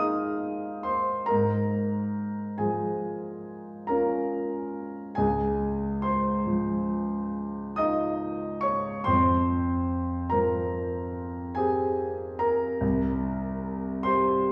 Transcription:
0.00 1.25 G#2 soft
0.00 0.78 F3 soft
0.00 1.26 D#4 soft
0.00 1.25 G#4 soft
0.00 0.85 C5 soft
0.00 0.82 D#5 soft
0.00 1.32 F5 soft
0.00 0.83 C6 medium
0.00 0.85 D#6 medium
0.00 1.32 F6 soft
0.83 1.26 C5 soft
0.83 1.28 C6 medium
1.26 5.16 G#2 soft
1.26 2.56 A#4 soft
1.26 2.59 A#5 medium
2.58 4.67 F3 soft
2.58 3.85 G#4 soft
2.58 3.88 G#5 soft
3.87 5.16 C#4 soft
3.87 5.16 F4 soft
3.87 5.16 A#4 soft
3.87 5.19 A#5 soft
5.15 9.03 C#2 soft
5.15 6.00 G#4 soft
5.15 6.04 G#5 medium
6.02 7.75 C5 soft
6.02 7.79 C6 medium
6.46 8.55 F3 soft
7.76 9.03 D#4 soft
7.76 9.04 F4 soft
7.76 8.60 D#5 soft
7.76 8.63 D#6 medium
8.61 9.04 C#5 soft
8.61 9.06 C#6 medium
9.04 12.77 F2 soft
9.04 10.29 C5 medium
9.04 10.33 C6 medium
10.30 12.32 F3 soft
10.30 11.52 A#4 soft
10.30 11.55 A#5 medium
11.55 12.78 C4 soft
11.55 12.78 G4 soft
11.55 12.37 G#4 soft
11.55 12.40 G#5 medium
12.39 14.03 A#4 soft
12.39 14.06 A#5 medium
12.81 14.51 C2 soft
14.03 14.51 G3 soft
14.03 14.51 C5 medium
14.03 14.51 C6 medium

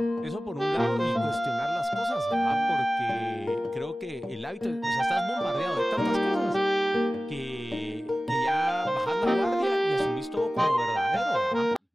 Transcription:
0.00 0.15 G3 medium
0.00 2.30 A#3 medium
0.17 0.72 G2 medium
0.60 0.77 G4 medium
0.77 1.14 A#2 medium
0.77 0.85 F4 medium
0.77 0.86 G4 medium
0.77 0.96 A#4 medium
0.99 1.19 C5 medium
1.15 1.33 A2 medium
1.15 1.92 F5 medium
1.34 1.88 G2 medium
1.93 2.47 G3 medium
1.93 2.15 F5 medium
2.13 2.36 D5 medium
2.31 4.61 A#3 medium
2.31 3.45 G5 loud
2.51 3.05 D3 medium
3.09 3.63 G3 medium
3.09 3.65 F4 medium
3.47 5.76 A#4 medium
3.65 4.19 G2 medium
4.23 4.77 G3 medium
4.61 5.99 A#3 medium
4.83 5.36 D3 medium
4.83 5.02 A#5 loud
5.01 5.21 G5 loud
5.20 5.41 F5 medium
5.39 5.94 G3 medium
5.39 5.96 F4 medium
5.39 5.61 D5 medium
5.59 5.81 C#5 loud
5.77 6.00 A#4 medium
5.77 5.99 C5 medium
5.97 6.51 C3 medium
5.97 6.54 G3 medium
5.97 6.94 A#3 medium
5.97 7.71 D#4 medium
5.97 6.17 A#4 loud
6.15 6.36 G4 medium
6.35 6.54 F4 medium
6.54 7.08 G3 medium
6.54 7.11 G4 loud
6.94 9.22 A#3 medium
7.14 7.67 G2 medium
7.71 8.24 G3 medium
7.71 10.00 D#4 medium
8.09 8.31 A#4 medium
8.28 8.81 C3 medium
8.28 8.50 A#5 loud
8.49 8.72 G5 medium
8.70 8.90 F5 medium
8.85 9.38 G3 medium
8.85 9.05 C5 medium
9.06 9.24 A#4 medium
9.23 11.51 A#3 medium
9.23 9.32 C4 medium
9.23 9.33 D#4 medium
9.23 9.46 G4 medium
9.44 9.96 G2 medium
9.44 9.64 F4 loud
9.63 10.18 G4 loud
10.00 10.53 G3 medium
10.00 10.55 D#4 medium
10.37 10.59 A#4 medium
10.56 11.10 C3 medium
10.56 10.67 D#5 medium
10.56 10.65 G5 medium
10.56 10.76 C6 loud
10.77 10.98 A#5 loud
10.97 11.18 G5 medium
11.14 11.67 G3 medium
11.14 11.38 F5 loud
11.36 11.54 C5 medium
11.51 11.76 A#3 medium
11.51 11.72 A#4 loud
11.71 11.76 G2 medium

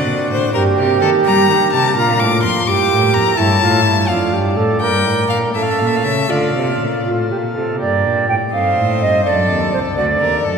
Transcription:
0.00 0.49 C4 medium
0.00 0.49 D4 soft
0.00 0.51 D4 medium
0.00 0.51 F#4 soft
0.00 0.29 D5 medium
0.06 0.14 A#2 medium
0.06 0.28 A#2 soft
0.30 0.51 A2 medium
0.30 0.38 A2 medium
0.30 0.53 C5 medium
0.50 0.77 G2 medium
0.50 1.89 A#3 soft
0.50 1.91 D4 soft
0.50 1.91 G4 medium
0.50 1.93 G4 medium
0.54 0.75 G2 medium
0.54 0.62 A#4 medium
0.77 1.00 C3 medium
0.77 0.99 C3 medium
0.77 1.00 G4 medium
1.01 1.09 D#3 medium
1.01 1.23 D#3 medium
1.01 1.09 A4 medium
1.25 1.48 G3 medium
1.25 1.47 G3 medium
1.25 1.71 A#5 medium
1.49 1.57 D#3 medium
1.49 1.70 D#3 medium
1.72 1.93 C3 medium
1.72 1.95 C3 medium
1.72 1.96 A5 medium
1.91 2.60 A#3 soft
1.91 2.63 D4 soft
1.91 2.64 F4 soft
1.96 2.17 A#2 medium
1.96 2.21 A#2 medium
1.96 2.41 F4 medium
1.96 2.21 A#5 medium
2.20 2.42 A2 medium
2.20 2.41 A2 medium
2.20 2.43 D6 medium
2.43 2.51 F2 medium
2.43 2.64 F2 medium
2.43 2.69 C6 medium
2.62 2.87 A#3 soft
2.62 3.33 E4 medium
2.62 3.35 A#4 medium
2.67 2.88 G2 medium
2.67 2.75 G2 medium
2.67 3.34 G4 medium
2.67 3.15 D6 medium
2.91 3.14 A2 medium
2.91 3.12 A2 medium
3.14 3.35 F2 medium
3.14 3.23 F2 medium
3.14 3.39 A#5 medium
3.34 4.03 A3 medium
3.34 4.06 E4 soft
3.34 3.61 E4 medium
3.34 4.07 C#5 medium
3.34 4.10 A5 medium
3.38 3.61 G2 medium
3.38 3.59 G2 medium
3.62 3.87 A2 medium
3.62 3.83 A2 medium
3.62 3.84 F4 medium
3.85 4.07 G2 medium
3.85 4.08 G2 medium
3.85 4.08 E4 medium
4.05 4.30 A3 medium
4.05 4.76 D4 medium
4.05 4.78 D5 soft
4.09 4.17 F2 medium
4.09 4.31 F2 medium
4.09 4.35 F4 medium
4.09 4.33 F5 medium
4.33 4.57 G2 medium
4.33 4.55 G2 medium
4.33 4.58 G4 medium
4.57 4.81 A2 medium
4.57 4.79 A2 medium
4.57 4.81 A4 medium
4.77 5.03 A#3 soft
4.77 5.03 D4 medium
4.77 5.51 D5 soft
4.77 5.26 G5 medium
4.81 5.06 G2 medium
4.81 5.03 G2 medium
4.81 5.53 A#4 medium
5.05 5.29 A2 medium
5.05 5.27 A2 medium
5.29 5.51 A#2 medium
5.29 5.53 A#2 medium
5.29 5.38 F5 medium
5.50 5.62 A2 medium
5.50 6.23 A3 soft
5.50 6.26 C#4 soft
5.50 6.26 A4 soft
5.54 5.77 A2 soft
5.54 6.31 A4 medium
5.54 5.64 E5 medium
5.63 5.72 F5 medium
5.70 5.80 E5 medium
5.79 6.06 A#2 medium
5.79 6.02 A#2 soft
5.79 5.89 F5 medium
5.87 5.98 E5 medium
5.96 6.06 F5 medium
6.04 6.29 C#3 medium
6.04 6.27 C#3 soft
6.04 6.31 E5 medium
6.25 6.52 A3 soft
6.25 7.75 F4 soft
6.25 7.76 A4 soft
6.29 6.55 D3 medium
6.29 6.53 D3 soft
6.29 6.82 F4 medium
6.29 7.06 D5 medium
6.55 6.78 C3 soft
6.55 6.80 C3 medium
6.80 7.03 A#2 soft
6.80 7.05 A#2 medium
7.05 7.28 A2 soft
7.05 7.32 A2 soft
7.05 7.29 F4 medium
7.30 7.58 A#2 medium
7.30 7.54 A#2 soft
7.30 7.37 G4 medium
7.56 7.78 C3 soft
7.56 7.81 C3 soft
7.56 7.80 A4 medium
7.75 8.25 A#3 soft
7.75 8.26 D4 soft
7.75 8.51 G4 soft
7.80 8.03 G2 soft
7.80 8.07 G2 medium
7.80 8.26 D5 medium
8.05 8.27 A#2 soft
8.05 8.29 A#2 medium
8.29 8.51 A2 soft
8.29 8.38 A2 medium
8.29 8.35 G5 medium
8.49 9.19 C4 soft
8.49 9.22 D#4 soft
8.49 9.22 A4 soft
8.49 9.01 F5 medium
8.54 8.78 G2 medium
8.54 8.76 G2 soft
8.54 9.28 C5 medium
8.78 9.04 A2 medium
8.78 9.00 A2 soft
9.02 9.25 G2 soft
9.02 9.24 G2 soft
9.02 9.24 D#5 medium
9.21 9.47 C4 soft
9.21 10.57 D4 soft
9.21 10.57 A4 soft
9.21 9.72 D5 medium
9.26 9.47 F#2 soft
9.26 9.49 F#2 medium
9.26 9.97 A4 medium
9.49 9.75 D#2 medium
9.49 9.71 D#2 medium
9.73 9.97 C2 medium
9.73 9.95 C2 soft
9.73 9.79 C5 medium
9.97 10.21 D2 medium
9.97 10.19 D2 soft
9.97 10.06 F#4 medium
9.97 10.37 D5 medium
10.21 10.42 D#2 medium
10.21 10.44 D#2 medium
10.21 10.46 A#4 medium
10.44 10.57 F#2 soft
10.44 10.52 F#2 medium
10.44 10.57 A4 medium

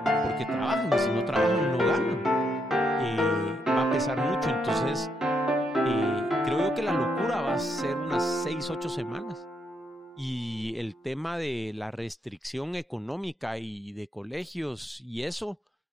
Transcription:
0.06 0.32 D3 medium
0.06 0.89 A3 medium
0.06 0.68 F5 medium
0.49 0.75 C3 medium
0.70 0.91 E5 medium
0.92 1.19 A#2 medium
0.92 1.19 G3 medium
0.92 1.19 D5 medium
1.35 1.63 A2 medium
1.35 1.57 A3 medium
1.35 1.63 C5 medium
1.58 1.79 F3 medium
1.80 2.08 A#2 medium
1.80 2.69 G3 medium
1.80 2.08 A#4 medium
2.25 2.54 C3 medium
2.25 2.54 A4 medium
2.71 3.00 D3 medium
2.71 3.64 A#3 medium
2.71 3.00 G4 medium
3.18 3.48 E3 medium
3.18 3.48 A#4 medium
3.66 3.98 C3 medium
3.66 3.91 C4 medium
3.66 5.71 A4 medium
3.91 4.16 D4 medium
4.17 4.49 D3 medium
4.17 4.42 C4 medium
4.43 4.68 A#3 medium
4.68 5.01 E3 medium
4.68 5.01 A3 medium
5.21 5.55 D3 medium
5.21 5.47 C4 medium
5.48 5.75 D4 medium
5.75 6.10 C3 medium
5.75 6.02 E4 medium
5.75 8.06 G4 medium
6.02 6.30 F4 medium
6.31 6.66 D3 medium
6.31 6.58 E4 medium
6.59 6.87 D4 medium
6.88 7.25 E3 medium
6.88 7.17 C4 medium
7.17 7.47 A#3 medium
7.47 7.87 F3 medium
7.47 7.78 D4 medium
7.78 8.08 C4 medium
8.10 11.27 F3 medium
8.10 11.26 C4 medium
8.10 11.29 F4 medium
8.10 11.26 A4 medium

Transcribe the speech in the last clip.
porque trabajan y si no trabajan no ganan, eh, va a pesar mucho. Entonces, eh, creo yo que la locura va a ser unas seis, ocho semanas. Y el tema de la restricción económica y de colegios y eso,